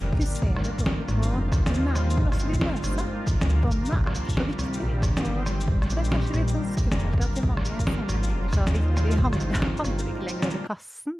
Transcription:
Already playing: F1 G3 A#3 D4 F4 A#4
0.13 kick
0.21 cabasa
0.35 shaker
0.42 G#1 G#3 C4 D#4 F4 C5, kick
0.56 cross-stick
0.64 cabasa
0.78 kick, shaker
0.86 snare
1.08 G#1, cross-stick, cabasa
1.23 shaker
1.30 F1
1.52 D#2, kick, cross-stick, cabasa
1.66 snare, shaker
1.74 shaker
1.95 cross-stick, cabasa
2.10 shaker
2.17 G1 G3 A#3 D4 A#4, kick
2.32 cross-stick, shaker
2.39 cabasa
2.54 kick, shaker
2.61 snare
2.76 shaker
2.83 G1, cross-stick, cabasa
2.98 shaker
3.27 kick, cabasa
3.41 D2, snare, shaker
3.49 shaker
3.63 kick
3.71 cabasa
3.85 shaker
3.91 C2 D#3 C4 G4 C5, kick
4.07 cross-stick
4.15 cabasa
4.29 kick, shaker
4.37 snare
4.58 C2, cross-stick, cabasa
4.73 shaker
4.80 A#1
5.02 G1, kick, cross-stick, cabasa
5.17 snare, shaker
5.25 shaker
5.46 cross-stick, cabasa
5.61 shaker
5.68 A#1 A#3 D4 F4 A#4, kick
5.82 cross-stick, shaker
5.90 cabasa
6.04 shaker
6.12 snare
6.26 shaker
6.33 A#1, cross-stick, cabasa
6.48 shaker
6.77 kick, cabasa
6.92 F1, snare, shaker
6.99 shaker
7.14 kick
7.21 cabasa
7.36 shaker
7.42 G#1 G#3 C4 D#4 F4 C5, kick
7.57 cross-stick
7.65 cabasa
7.79 kick, shaker
7.87 snare
8.09 G#1, cross-stick, cabasa
8.23 shaker
8.30 F1
8.53 D#2, kick, cross-stick, cabasa
8.67 snare, shaker
8.75 shaker
8.97 cross-stick, cabasa
9.11 shaker
9.17 G1 G3 A#3 D4 F4 A#4, kick
9.33 cross-stick, shaker
9.40 cabasa
9.55 kick, shaker
9.62 snare
9.77 shaker
9.84 G1, cross-stick, cabasa
9.99 shaker
10.28 cabasa
10.42 snare, shaker
10.50 shaker

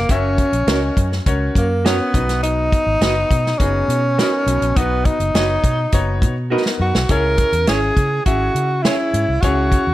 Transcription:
Already playing: A#3
0.09 F#1 C#4 F#4 A#4 E5, kick, closed hi-hat
0.38 kick, closed hi-hat
0.53 A#1, closed hi-hat
0.67 C#2 C#4 F#4 A#4 C#5 D#5, snare, closed hi-hat
0.97 F#2, kick, closed hi-hat
1.12 snare
1.26 C#2 C#4 F#4 A#4 C#5, kick, closed hi-hat
1.55 F#2 A#3, kick, closed hi-hat
1.85 B3 C#4 F#4 A#4 C#5, snare, closed hi-hat
2.14 B1 B2 B3 D#4 F#4 B4, kick, closed hi-hat
2.29 snare, closed hi-hat
2.43 D#4, closed hi-hat
2.72 kick, closed hi-hat
2.86 G#1
3.01 F#1 B3 D#4 F#4 B4 D#5, snare, closed hi-hat
3.30 B2, kick, closed hi-hat
3.46 snare
3.58 F#1 B3 C#4 D#4 F#4 G#4, kick, closed hi-hat
3.88 B2, closed hi-hat
4.18 B3 D#4 F#4 A#4 B4 D#5, snare, closed hi-hat
4.46 B1 B2, closed hi-hat
4.62 A#1, closed hi-hat
4.76 B1 B3 D#4 F#4 B4, kick, closed hi-hat
5.05 D#4, kick, closed hi-hat
5.20 F#1, closed hi-hat
5.34 F#1 B3 D#4 F#4 B4 C#5 D#5, snare, closed hi-hat
5.63 B2, kick, closed hi-hat
5.92 F#1 B3 D#4 F#4 C#5, kick, closed hi-hat
6.22 B2, kick, closed hi-hat
6.50 B3 D#4 F#4 A#4 B4 D#5
6.66 snare
6.79 F#2 F#4
6.95 B1, snare
7.09 C#2 C#3 C#4 E4 G#4 A#4 C#5, kick, closed hi-hat
7.38 kick, closed hi-hat
7.52 E2, closed hi-hat
7.67 G#1 C#4 E4 G#4 C#5, snare, closed hi-hat
7.97 C#3, kick, closed hi-hat
8.26 G#1 C#4 E4 F#4 G#4 E5, kick, closed hi-hat
8.55 C#3, closed hi-hat
8.83 C#4 E4 G#4 C#5, snare, closed hi-hat
9.14 G#2, closed hi-hat
9.28 C2
9.41 C#2 C#3 C#4 E4 F#4 G#4 C#5, kick, closed hi-hat
9.72 kick, closed hi-hat
9.87 E2

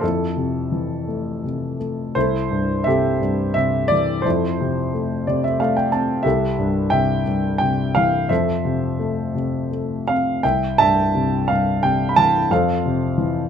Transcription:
0.01 F2 E4 A4
0.37 C3
0.72 E3
1.07 A3
1.44 C3
1.80 A3
2.15 C2 E4 A4 C5
2.50 G2
2.84 C3 G4 A4 E5
3.21 G2
3.54 C3 E5
3.88 E3 D5
4.22 F2 C5
4.26 E4 A4
4.60 C3
4.94 A3
5.27 C3 D5
5.44 E5
5.60 A3 F5
5.77 G5
5.92 C4 A5
6.23 C2 G4 A4 E5
6.59 G2
6.90 C3 E5 G5
7.26 G2
7.58 C3 G5
7.95 E3 F5
8.29 F2 A4 C5 E5
8.65 C3
8.99 A3
9.35 C3
9.71 A3
10.08 C4 F5
10.43 C2 E5 G5
10.78 G2 E5 A5
11.15 C3
11.48 G2 F5
11.83 C3 G5
12.09 B5
12.16 E3 A5
12.51 F2 A4 C5 F5
12.86 C3
13.18 E3

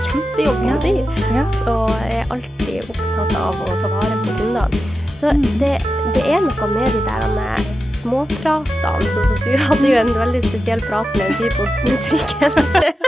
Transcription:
0.00 B4
0.10 D2 C5, kick, ride
0.34 A4
0.45 B1, kick, snare, hi-hat pedal, ride
0.50 F#4
0.68 D4, ride
0.81 A1 C4, kick, ride
1.07 E4
1.17 G#1, kick, snare, hi-hat pedal, ride
1.22 A4
1.43 G4
1.53 A1, kick, ride
1.88 B1, kick, snare, hi-hat pedal, ride
2.11 ride
2.24 C#2, kick
2.59 D2, kick, snare, hi-hat pedal, ride
2.82 D2, ride
2.94 E2, kick, ride
2.99 A4
3.29 F#2 G4, kick, snare, hi-hat pedal, ride
3.42 E2
3.52 C#2, ride
3.66 G2, kick, ride
3.70 A4
4.01 A2, kick, snare, hi-hat pedal, ride
4.24 snare, ride
4.28 F#4
4.37 D2, kick, ride
4.60 kick
4.72 E2, kick, snare, hi-hat pedal, ride
4.95 ride
5.07 D2, kick, ride
5.31 kick
5.43 E2, kick, snare, hi-hat pedal, ride
5.66 ride
5.79 D#2, kick, ride
5.85 A4
6.15 D2, kick, snare, hi-hat pedal, ride
6.21 G#4
6.37 ride
6.50 C2, kick, ride
6.57 A4
6.86 B1, kick, snare, hi-hat pedal, ride
6.99 A1
7.08 F#1, ride
7.14 G4
7.21 A1, kick, ride
7.47 A1
7.57 B1, kick, snare, hi-hat pedal, ride
7.80 ride
7.94 C#2, kick, ride
8.30 D2, kick, snare, hi-hat pedal, ride
8.65 E2 C#5, kick, ride
9.01 F#2, kick, snare, hi-hat pedal, ride
9.05 B4
9.24 kick
9.36 G2, kick, ride
9.41 C#5
9.72 D2, kick, snare, hi-hat pedal, ride
9.95 D2, ride
9.99 G#4
10.07 E2, kick, ride
10.43 F#2, kick, snare, hi-hat pedal, ride
10.66 ride
10.79 D2 B4, kick, ride
11.04 D5
11.14 C#2, kick, snare, hi-hat pedal, ride
11.19 E5
11.42 C#5
11.50 B1, kick, ride
11.55 D5
11.66 E5
11.78 D5
11.86 C#2 C#5, kick, snare, hi-hat pedal, ride
12.09 A4, ride
12.21 D2 G#4, kick, ride
12.48 A4
12.57 E2 B4, kick, snare, hi-hat pedal, ride

